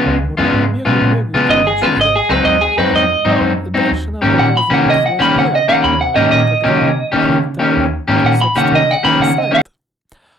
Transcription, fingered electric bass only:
X:1
M:4/4
L:1/8
Q:"Swing" 1/4=125
K:Ebdor
V:1 name="Fingered electric bass" clef=bass
D,, G,, A,, _C, B,, D, =G,,,2 | A,,, D,, E,, G,, F,, A,, G,,2 | E,, A,, B,, D, C, E, D,2 | E,, A,, B,, D, C, E, D,2 |
E,, A,, B,, D, C, E, D,2 |]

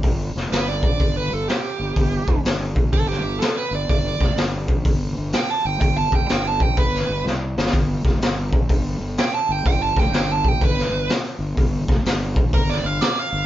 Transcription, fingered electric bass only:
X:1
M:4/4
L:1/8
Q:"Swing" 1/4=125
K:G
V:1 name="Fingered electric bass" clef=bass
G,,, =F,,, G,,, _B,,, G,,, G,,, z G,,, | G,,, =F,,, G,,, _B,,, G,,, G,,, z G,,, | G,,, =F,,, G,,, _B,,, G,,, G,,, z G,,, | G,,, =F,,, G,,, _B,,, G,,, G,,, C,, G,,, |
G,,, =F,,, G,,, _B,,, G,,, G,,, z G,,, | G,,, =F,,, G,,, _B,,, G,,, G,,, z G,,, | G,,, =F,,, G,,, _B,,, G,,, G,,, z G,,, |]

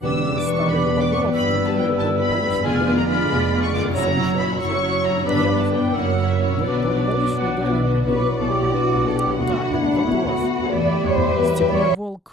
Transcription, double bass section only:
X:1
M:6/8
L:1/16
Q:3/8=91
K:Bm
V:1 name="Double bass section" clef=bass
E,,,12 | G,,,12 | =F,,,4- F,,, z F,,,4- F,,, z | F,,,4- F,,, z F,,,4- F,,, z |
G,,,4- G,,, z F,,,4- F,,, z | B,,,4- B,,, z B,,,4- B,,, z | B,,, B,,, z B,,, B,,, B,,, B,,, z B,,, B,,, z B,,, | D,, D,, z D,, D,, D,, D,, z D,, D,, z D,, |
E,, E,, z E,, E,, E,, E,, z E,, E,, z E,, |]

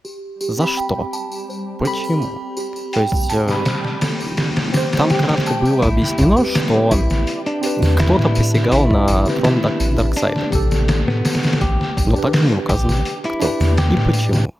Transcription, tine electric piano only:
X:1
M:4/4
L:1/16
Q:1/4=83
K:Am
V:1 name="Tine electric piano"
z3 [CGb]6- [CGb] [CGb]6- | [CGb]3 [CGb]6- [CGb] [CGc]6 | z3 [CGB]6- [CGB] [CGB]6- | [CGB]3 [CGB]6- [CGB] [C,GA]6 |
z3 [DGB]6- [DGB] [DGB]6 |]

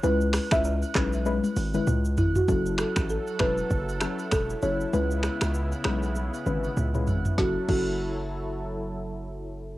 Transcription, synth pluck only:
X:1
M:4/4
L:1/16
Q:"Swing 16ths" 1/4=98
K:F#m
V:1 name="Synth pluck"
[G,CEB]3 [G,CEB]3 [G,CEB]2 [G,CEB] z2 [G,CEB] z4 | [F,CEA]4 z2 [F,CEA] z3 [F,CEA] z3 [F,CEA] z | [G,CEB]4 z2 [G,CEB] z3 [G,CEB] z2 [G,CEB] z2 | [F,CEA] z [F,CEA]12- [F,CEA]2 |]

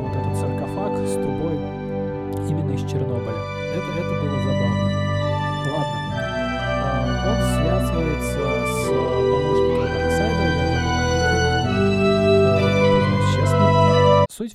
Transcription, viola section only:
X:1
M:3/4
L:1/8
Q:1/4=65
K:G
V:1 name="Viola section"
[G,B,] [G,B,]2 [G,B,]2 [G,B,] | B2 d4 | e d d2 B A | G2 B2 B A |
G2 B2 e d |]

